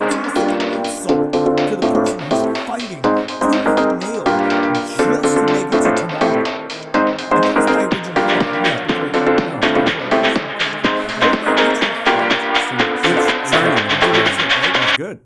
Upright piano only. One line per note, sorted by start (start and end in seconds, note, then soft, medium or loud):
0.36 0.83 G2 medium
0.36 0.83 A#3 medium
0.36 0.83 D4 medium
0.36 0.83 F4 medium
0.36 0.83 G4 medium
1.09 1.20 D3 medium
1.09 1.20 C4 medium
1.09 1.20 D4 medium
1.09 1.20 F4 medium
1.09 1.20 A4 loud
1.33 1.44 D3 medium
1.33 1.44 C4 medium
1.33 1.44 D4 medium
1.33 1.44 F4 medium
1.33 1.44 A4 medium
1.46 1.62 D3 medium
1.46 1.62 C4 medium
1.46 1.62 D4 medium
1.46 1.62 F4 medium
1.46 1.62 A4 medium
1.82 1.93 A2 medium
1.82 1.93 C4 medium
1.82 1.93 D4 medium
1.82 1.93 F4 medium
1.82 1.93 A4 medium
1.95 2.04 A2 medium
1.95 2.04 C4 medium
1.95 2.04 D4 medium
1.95 2.04 F4 medium
1.95 2.04 A4 medium
2.31 2.48 A2 medium
2.31 2.48 C4 medium
2.31 2.47 E4 medium
2.31 2.47 G4 medium
2.31 2.47 A4 medium
3.04 3.15 G#2 medium
3.04 3.15 C4 medium
3.04 3.15 D#4 medium
3.04 3.15 G#4 medium
3.04 3.15 C5 medium
3.41 3.57 G#2 medium
3.41 3.57 C4 medium
3.41 3.57 D#4 medium
3.41 3.57 G#4 medium
3.41 3.57 C5 medium
3.65 3.74 G#2 medium
3.65 3.74 C4 medium
3.65 3.74 D#4 medium
3.65 3.74 G#4 medium
3.65 3.74 A#4 loud
3.77 3.88 C4 loud
3.77 3.88 D#4 medium
3.77 3.88 G#4 medium
3.77 3.88 A#4 loud
4.26 4.73 G2 medium
4.26 4.73 A#3 medium
4.26 4.73 D4 medium
4.26 4.73 F4 medium
4.26 4.73 G4 medium
4.99 5.10 D3 loud
4.99 5.10 C4 medium
4.99 5.10 D4 medium
4.99 5.10 F4 medium
4.99 5.10 A4 loud
5.23 5.34 D3 medium
5.23 5.34 C4 medium
5.23 5.34 D4 medium
5.23 5.34 F4 medium
5.23 5.34 A4 medium
5.36 5.52 D3 medium
5.36 5.52 C4 medium
5.36 5.52 D4 medium
5.36 5.52 F4 medium
5.36 5.52 A4 loud
5.72 5.83 A2 medium
5.72 5.83 C4 medium
5.72 5.83 D4 medium
5.72 5.83 F4 medium
5.72 5.83 A4 medium
5.85 5.95 A2 medium
5.85 5.95 C4 medium
5.85 5.95 D4 medium
5.85 5.95 F4 medium
5.85 5.95 A4 loud
6.21 6.38 A2 medium
6.21 6.38 C4 medium
6.21 6.38 E4 medium
6.21 6.38 G4 medium
6.21 6.38 A4 medium
6.94 7.05 G#2 medium
6.94 7.05 C4 medium
6.94 7.05 D#4 medium
6.94 7.05 G#4 medium
6.94 7.05 C5 medium
7.31 7.47 G#2 medium
7.31 7.47 C4 medium
7.31 7.47 D#4 medium
7.31 7.47 G#4 medium
7.31 7.47 C5 medium
7.56 7.65 G#2 medium
7.56 7.65 C4 medium
7.56 7.65 D#4 medium
7.56 7.65 G#4 medium
7.56 7.65 A#4 medium
7.67 7.78 C4 loud
7.67 7.78 D#4 medium
7.67 7.78 G#4 medium
7.67 7.78 A#4 loud
8.16 8.63 G2 medium
8.16 8.63 A#3 medium
8.16 8.63 D4 medium
8.16 8.63 F4 medium
8.16 8.63 G4 loud
8.89 9.00 D3 loud
8.89 9.00 C4 medium
8.89 9.00 D4 medium
8.89 9.00 F4 medium
8.89 9.00 A4 loud
9.14 9.24 D3 medium
9.14 9.24 C4 medium
9.14 9.24 D4 medium
9.14 9.24 F4 medium
9.14 9.24 A4 medium
9.26 9.42 D3 medium
9.26 9.42 C4 medium
9.26 9.42 D4 medium
9.26 9.42 F4 medium
9.26 9.42 A4 loud
9.62 9.73 A2 medium
9.62 9.73 C4 medium
9.62 9.73 D4 medium
9.62 9.73 F4 medium
9.62 9.73 A4 medium
9.75 9.85 A2 medium
9.75 9.85 C4 medium
9.75 9.85 D4 medium
9.75 9.85 F4 medium
9.75 9.85 A4 loud
10.11 10.28 A2 medium
10.11 10.28 C4 medium
10.11 10.28 E4 medium
10.11 10.28 G4 medium
10.11 10.28 A4 medium
10.84 10.95 G#2 medium
10.84 10.95 C4 medium
10.84 10.95 D#4 medium
10.84 10.95 G#4 medium
10.84 10.95 C5 medium
11.22 11.38 G#2 medium
11.22 11.38 C4 medium
11.22 11.38 D#4 medium
11.22 11.38 G#4 medium
11.22 11.38 C5 medium
11.46 11.55 G#2 medium
11.46 11.55 C4 medium
11.46 11.55 D#4 medium
11.46 11.55 G#4 medium
11.46 11.55 A#4 medium
11.58 11.68 C4 loud
11.58 11.68 D#4 medium
11.58 11.68 G#4 medium
11.58 11.68 A#4 loud
12.06 12.54 G2 medium
12.06 12.54 A#3 medium
12.06 12.54 D4 medium
12.06 12.54 F4 medium
12.06 12.54 G4 loud
12.80 12.90 D3 loud
12.80 12.90 C4 loud
12.80 12.90 D4 medium
12.80 12.90 F4 medium
12.80 12.90 A4 loud
13.04 13.15 D3 medium
13.04 13.15 C4 medium
13.04 13.15 D4 medium
13.04 13.15 F4 medium
13.04 13.15 A4 medium
13.17 13.33 D3 medium
13.17 13.33 C4 medium
13.17 13.33 D4 medium
13.17 13.33 F4 medium
13.17 13.33 A4 loud
13.53 13.64 A2 medium
13.53 13.64 C4 medium
13.53 13.64 D4 medium
13.53 13.64 F4 medium
13.53 13.64 A4 medium
13.66 13.75 A2 medium
13.66 13.75 C4 medium
13.66 13.75 D4 medium
13.66 13.75 F4 medium
13.66 13.75 A4 loud
14.02 14.18 A2 medium
14.02 14.18 C4 medium
14.02 14.18 E4 medium
14.02 14.18 G4 medium
14.02 14.18 A4 loud
14.75 14.85 G#2 medium
14.75 14.85 C4 medium
14.75 14.85 D#4 medium
14.75 14.85 G#4 medium
14.75 14.85 C5 medium